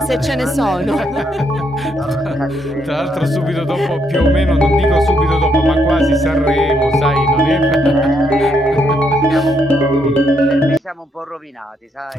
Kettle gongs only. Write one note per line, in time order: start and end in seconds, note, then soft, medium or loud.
0.00 0.88 C#3 medium
0.00 0.09 D4 soft
0.46 1.80 C#4 medium
0.93 1.01 D4 soft
1.40 2.74 C#3 medium
1.85 1.93 D4 soft
2.30 3.65 C#4 soft
2.76 2.84 D4 soft
3.22 4.57 C#3 medium
3.69 3.77 D4 soft
4.15 5.50 C#4 medium
4.20 6.91 C#2 loud
4.62 4.70 D4 soft
5.53 5.61 D4 soft
6.01 7.35 C#4 medium
6.48 6.55 D4 soft
6.94 8.28 C#3 medium
7.40 7.48 D4 soft
7.86 9.20 C#4 medium
8.33 8.41 D4 soft
8.78 10.12 C#3 medium
9.24 9.32 D4 soft
9.70 10.77 C#4 medium
10.17 10.25 D4 soft
10.62 10.77 C#3 medium